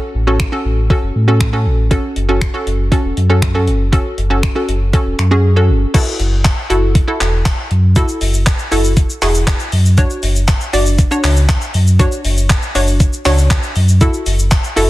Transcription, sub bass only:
0.15 0.48 A1 medium
0.65 0.90 A1 medium
1.03 1.11 F#1 loud
1.15 1.67 A2 loud
1.66 1.99 A1 loud
2.16 2.49 F#1 medium
2.67 2.91 F#1 medium
3.04 3.13 E1 medium
3.17 3.69 F#2 loud
3.67 4.01 F#1 medium
4.18 4.51 F#1 medium
4.68 4.93 F#1 medium
5.06 5.14 E1 loud
5.19 5.71 F#2 medium
5.69 5.86 F#1 loud
6.20 6.53 F#1 medium
6.70 7.03 F#1 medium
7.21 7.54 E1 medium
7.71 8.04 F#2 loud
8.21 8.54 F#1 medium
8.72 9.05 F#1 medium
9.22 9.55 E1 medium
9.73 10.06 F#2 loud
10.23 10.56 F#1 medium
10.73 11.07 F#1 loud
11.24 11.57 C#2 medium
11.74 12.07 F#2 loud
12.25 12.58 F#1 medium
12.75 13.08 F#1 medium
13.26 13.59 C#2 medium
13.76 14.09 F#2 medium
14.26 14.59 F#1 medium
14.77 14.90 F#1 medium

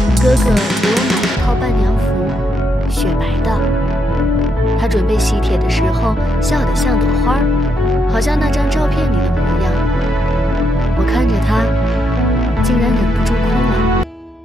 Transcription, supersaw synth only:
0.00 1.33 E3 medium
0.00 1.33 E4 medium
0.00 1.33 G#4 medium
0.00 1.33 B4 medium
1.37 2.95 A3 medium
1.37 2.95 C#4 medium
1.37 2.95 F#4 medium
2.97 4.55 E3 medium
2.97 7.73 E4 medium
2.97 4.55 A4 medium
2.97 4.55 B4 medium
4.57 6.15 A3 medium
4.57 6.15 C#4 medium
6.17 7.75 E3 medium
6.17 7.75 A4 medium
6.17 7.75 B4 medium
7.77 9.35 A3 medium
7.77 9.35 C#4 medium
7.77 9.35 F#4 medium
9.37 10.95 E3 medium
9.37 14.03 E4 medium
9.37 10.95 A4 medium
9.37 10.95 B4 medium
10.97 12.55 A3 medium
10.97 12.55 C#4 medium
12.57 14.03 E3 medium
12.57 14.03 A4 medium
12.57 14.03 B4 medium

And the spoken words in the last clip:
哥哥给我买了套伴娘服，雪白的。他准备喜帖的时候，笑得像朵花儿，好像那张照片里的模样。我看着他，竟然忍不住哭了。